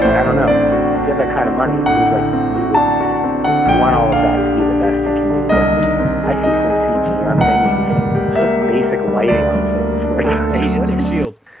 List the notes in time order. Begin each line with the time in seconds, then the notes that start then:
0.02 A1 C5
0.26 D3
0.47 C4 D5
0.72 F#4
0.95 D4
1.19 F#4
1.44 C4
1.65 D3
1.86 A2 F#5
2.11 D3
2.33 C4
2.55 F#4
2.74 D4 A5
3.00 F#4
3.23 C4
3.44 D3 F#5
3.65 A#1 G5
3.93 D3
4.12 D4 F5
4.37 G4
4.60 D4
4.83 G4
5.06 D4
5.30 D3
5.49 C2 D#5
5.77 D#3
5.99 C4
6.23 G#4
6.43 D#4 D#5
6.70 G#4
6.94 C4
7.19 D#3
7.38 C#2 F#5
7.66 G3
7.89 A#3
8.15 G4
8.36 A#3 E5
8.62 G4
8.82 A#3
9.08 G3
9.28 D2 D5
9.55 G3
9.79 A#3
10.04 D4
10.26 D2 A4
10.53 F#3
10.79 C4
11.04 D4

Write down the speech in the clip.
mean, I don't know. If you have that kind of money, it seems like you would want all of that to be the best it can be, but I see some CG on things and some just basic lighting on things where it's like, what is Shield.